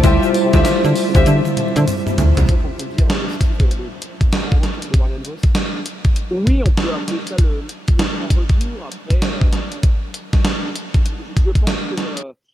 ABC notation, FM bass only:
X:1
M:4/4
L:1/16
Q:"Swing 16ths" 1/4=98
K:Dm
V:1 name="FM bass" clef=bass
D,, z2 D,, D, D, z D,, D, z D, D, z2 D,, C,, | z16 | z16 | z16 |
z16 |]